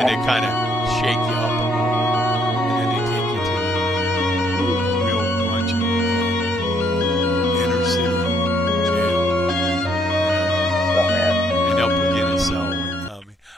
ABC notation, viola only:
X:1
M:4/4
L:1/8
Q:1/4=74
K:F#
V:1 name="Viola"
C D4- D C E | D2 C B, A,4 | G, C B,2 A, G, E C | D2 C A, C4 |]